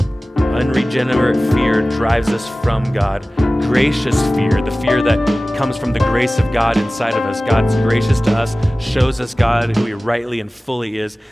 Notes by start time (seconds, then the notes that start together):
Already playing: D3 A3 F4 C5
0.00 kick
0.22 muted upright bass stroke, closed hi-hat
0.36 D2 D3 A3 F4, kick, closed hi-hat
0.41 C5
0.61 closed hi-hat
0.74 snare, closed hi-hat
0.99 closed hi-hat
1.11 D#2 D3 A3 F4, closed hi-hat
1.16 C5
1.34 closed hi-hat
1.49 D2 D3 A3 F4, kick, closed hi-hat
1.54 B4
1.61 C5
1.74 snare, closed hi-hat
1.90 closed hi-hat
2.10 kick, closed hi-hat
2.27 snare, closed hi-hat
2.48 closed hi-hat
2.64 C2, kick, closed hi-hat
2.85 closed hi-hat
3.01 kick, closed hi-hat
3.23 muted upright bass stroke, closed hi-hat
3.37 D2 D3 A3 F4, kick, closed hi-hat
3.42 B4
3.62 closed hi-hat
3.75 B1, snare, closed hi-hat
3.99 closed hi-hat
4.11 B1 D3 A3 F4, kick, closed hi-hat
4.17 G4
4.34 A#1, closed hi-hat
4.50 A1 G3 B3 C4, kick, closed hi-hat
4.73 closed hi-hat
4.87 D4 D5, closed hi-hat
5.09 kick, closed hi-hat
5.27 snare, closed hi-hat
5.48 closed hi-hat
5.63 closed hi-hat
5.84 B1, closed hi-hat
6.00 C4 C5, kick, closed hi-hat
6.22 closed hi-hat
6.38 A1, kick, closed hi-hat
6.61 closed hi-hat
6.74 snare, closed hi-hat
6.99 closed hi-hat
7.11 C4 C5, closed hi-hat
7.34 closed hi-hat
7.50 A1 G3 A3 B3 C4 A4, kick, closed hi-hat
7.73 snare, closed hi-hat
7.90 closed hi-hat
8.09 kick, closed hi-hat
8.26 snare, closed hi-hat
8.47 closed hi-hat
8.63 kick, closed hi-hat
8.84 B1, closed hi-hat
9.00 kick, closed hi-hat
9.22 closed hi-hat
9.39 A1, kick, closed hi-hat
9.62 closed hi-hat
9.74 snare, closed hi-hat
10.00 closed hi-hat